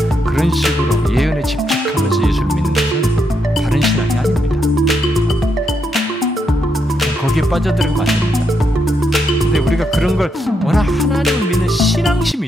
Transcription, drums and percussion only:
0.11 kick, shaker
0.38 shaker
0.53 shaker
0.64 clap, shaker
0.91 shaker
1.05 kick, shaker
1.17 kick, shaker
1.44 kick, shaker
1.59 shaker
1.70 clap, shaker
1.97 shaker
2.12 shaker
2.23 kick, shaker
2.50 shaker
2.65 shaker
2.76 clap, shaker
3.03 shaker
3.18 kick, shaker
3.30 shaker
3.56 kick, claves, shaker
3.71 shaker
3.83 clap, shaker
4.10 shaker
4.25 shaker
4.36 kick, shaker
4.63 shaker
4.78 shaker
4.89 clap, shaker
5.03 claves
5.16 shaker
5.30 kick, claves, shaker
5.42 kick, shaker
5.68 kick, claves, shaker
5.84 shaker
5.94 clap, shaker
6.22 shaker
6.37 shaker
6.48 kick, shaker
6.75 shaker
6.90 shaker
7.01 clap, shaker
7.28 shaker
7.43 kick, shaker
7.55 shaker
7.81 kick, claves, shaker
7.96 shaker
8.07 clap, shaker
8.34 shaker
8.50 shaker
8.61 kick, shaker
8.88 shaker
9.03 shaker
9.14 clap, shaker
9.28 claves
9.41 shaker
9.55 kick, claves, shaker
9.67 kick, shaker
9.93 kick, claves, shaker
10.09 shaker
10.35 high tom
10.46 mid tom
10.61 mid tom
10.73 kick, shaker
10.89 shaker
11.00 shaker
11.15 shaker
11.26 clap, shaker
11.42 shaker
11.53 shaker
11.68 shaker
11.80 shaker
11.94 shaker
12.06 kick, claves, shaker
12.21 shaker

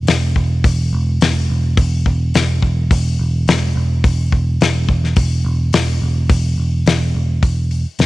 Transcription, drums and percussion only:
0.07 snare, open hi-hat
0.36 kick
0.64 kick, open hi-hat
1.21 snare, open hi-hat
1.77 kick, open hi-hat
2.06 kick
2.34 snare, open hi-hat
2.62 kick
2.91 kick, open hi-hat
3.48 snare, open hi-hat
4.04 kick, open hi-hat
4.32 kick
4.61 snare, open hi-hat
4.89 kick
5.04 snare
5.16 kick, open hi-hat
5.73 snare, open hi-hat
6.29 kick, open hi-hat
6.86 snare, open hi-hat
7.43 kick, open hi-hat
7.71 open hi-hat
7.99 snare, open hi-hat

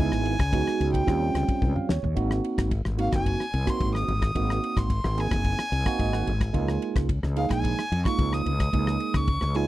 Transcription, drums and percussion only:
0.12 cross-stick
0.25 ride
0.39 kick, cross-stick, ride
0.53 kick, ride
0.67 cross-stick
0.81 ride
0.94 kick, ride
1.08 kick, cross-stick, ride
1.35 cross-stick, ride
1.48 kick, ride
1.62 kick
1.76 mid tom
1.89 snare
2.04 floor tom
2.17 kick, ride
2.31 cross-stick
2.44 ride
2.58 kick, cross-stick, ride
2.71 kick, ride
2.85 cross-stick
2.99 ride
3.12 kick, cross-stick, ride
3.26 kick, ride
3.40 cross-stick
3.53 ride
3.67 kick, cross-stick, ride
3.81 kick, ride
3.95 cross-stick
4.08 ride
4.22 kick, cross-stick, ride
4.35 kick, ride
4.50 cross-stick
4.64 ride
4.77 kick, cross-stick, ride
4.90 kick, ride
5.04 cross-stick
5.18 ride
5.31 kick, cross-stick, ride
5.44 kick, ride
5.59 cross-stick
5.73 ride
5.86 kick, cross-stick, ride
5.99 kick, ride
6.13 cross-stick
6.27 ride
6.41 kick, cross-stick, ride
6.54 kick, ride
6.68 cross-stick
6.82 ride
6.96 kick, cross-stick, ride
7.09 kick, ride
7.23 cross-stick
7.36 ride
7.50 kick, cross-stick, ride
7.64 kick, ride
7.79 cross-stick
7.92 ride
8.05 kick, cross-stick, ride
8.19 kick, ride
8.33 cross-stick
8.46 ride
8.60 kick, cross-stick, ride
8.73 kick, ride
8.87 cross-stick
9.00 ride
9.14 kick, cross-stick, ride
9.28 kick, ride
9.41 cross-stick
9.55 ride

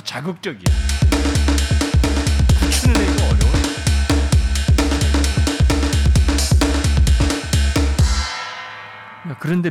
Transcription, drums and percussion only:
0.66 kick, ride
0.89 ride
1.02 kick
1.12 snare, ride
1.25 snare
1.35 ride
1.48 snare
1.58 ride
1.81 snare, ride
1.94 kick
2.04 snare, ride
2.17 snare
2.27 ride
2.39 kick
2.49 kick, ride
2.62 snare
2.72 open hi-hat
2.85 kick
2.95 snare, ride
3.08 snare
3.18 ride
3.31 kick
3.41 kick, ride
3.54 snare
3.64 snare, ride
3.87 ride
4.10 snare, ride
4.32 kick, ride
4.55 ride
4.68 kick
4.78 snare, ride
4.91 snare
5.01 ride
5.14 snare
5.24 ride
5.47 snare, ride
5.60 kick
5.70 snare, ride
5.83 snare
5.93 ride
6.06 kick
6.15 kick, ride
6.28 snare
6.38 open hi-hat
6.51 kick
6.61 snare, ride
6.74 snare
6.84 ride
6.97 kick
7.07 kick, ride
7.20 snare
7.30 snare, ride
7.53 ride
7.76 snare, ride
7.99 kick, crash

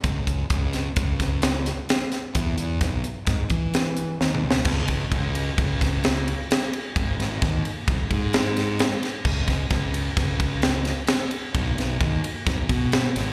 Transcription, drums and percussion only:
0.04 kick, closed hi-hat
0.27 kick, closed hi-hat
0.50 kick, closed hi-hat
0.73 snare, closed hi-hat
0.96 kick, closed hi-hat
1.20 kick, snare, closed hi-hat
1.42 snare, closed hi-hat
1.66 snare, closed hi-hat
1.89 snare, closed hi-hat
2.12 snare, closed hi-hat
2.35 kick, closed hi-hat
2.58 closed hi-hat
2.81 kick, snare, closed hi-hat
3.04 closed hi-hat
3.27 kick, snare, closed hi-hat
3.50 kick, closed hi-hat
3.74 snare, closed hi-hat
3.97 closed hi-hat
4.21 snare
4.35 mid tom
4.51 snare
4.65 kick, crash
4.88 kick, ride
5.12 kick, ride
5.35 ride
5.58 kick, ride
5.81 kick, snare, ride
6.04 snare, ride
6.28 ride
6.51 snare, ride
6.73 ride
6.96 kick, ride
7.20 snare, ride
7.42 kick, snare, ride
7.65 ride
7.88 kick, ride
8.11 kick, ride
8.33 snare, ride
8.57 snare, ride
8.79 snare, ride
9.03 snare, ride
9.25 kick, crash
9.48 kick, snare, ride
9.70 kick, snare, ride
9.94 ride
10.17 kick, snare, ride
10.40 kick, ride
10.62 snare, ride
10.85 snare, ride
11.07 snare, ride
11.31 ride
11.55 kick, ride
11.78 snare, ride
12.01 kick, ride
12.24 ride
12.47 kick, snare, ride
12.69 kick, ride
12.92 snare, ride
13.16 snare, ride

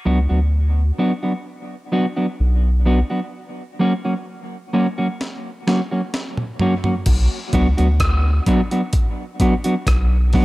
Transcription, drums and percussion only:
5.21 snare
5.68 snare
6.14 snare
6.37 mid tom
6.59 floor tom
6.84 floor tom
7.06 kick, closed hi-hat, crash
7.53 kick, closed hi-hat
7.78 closed hi-hat
8.00 kick, cross-stick, closed hi-hat
8.46 kick, closed hi-hat
8.71 closed hi-hat
8.93 kick, closed hi-hat
9.40 kick, closed hi-hat
9.64 closed hi-hat
9.87 kick, cross-stick, closed hi-hat
10.33 kick, open hi-hat

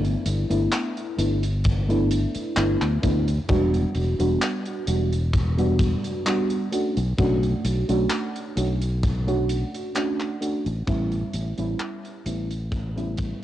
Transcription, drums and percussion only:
0.05 closed hi-hat
0.26 closed hi-hat
0.51 closed hi-hat
0.72 clap, closed hi-hat
0.97 closed hi-hat
1.19 closed hi-hat
1.43 closed hi-hat
1.64 kick, closed hi-hat
1.90 closed hi-hat
2.11 closed hi-hat
2.35 closed hi-hat
2.57 clap, closed hi-hat
2.81 clap, closed hi-hat
3.03 kick, closed hi-hat
3.28 closed hi-hat
3.49 kick, closed hi-hat
3.74 closed hi-hat
3.95 closed hi-hat
4.20 closed hi-hat
4.42 clap, closed hi-hat
4.65 closed hi-hat
4.87 closed hi-hat
5.13 closed hi-hat
5.33 kick, closed hi-hat
5.58 closed hi-hat
5.79 kick, closed hi-hat
6.04 closed hi-hat
6.26 clap, closed hi-hat
6.50 closed hi-hat
6.72 closed hi-hat
6.97 closed hi-hat
7.18 kick, closed hi-hat
7.43 closed hi-hat
7.65 closed hi-hat
7.89 closed hi-hat
8.10 clap, closed hi-hat
8.35 closed hi-hat
8.57 closed hi-hat
8.81 closed hi-hat
9.03 kick, closed hi-hat
9.28 closed hi-hat
9.49 closed hi-hat
9.75 closed hi-hat
9.95 clap, closed hi-hat
10.20 clap, closed hi-hat
10.42 closed hi-hat
10.66 closed hi-hat
10.87 kick, closed hi-hat
11.12 closed hi-hat
11.33 closed hi-hat
11.58 closed hi-hat
11.80 clap, closed hi-hat
12.05 closed hi-hat
12.26 closed hi-hat
12.51 closed hi-hat
12.72 kick, closed hi-hat
12.98 closed hi-hat
13.17 kick, closed hi-hat

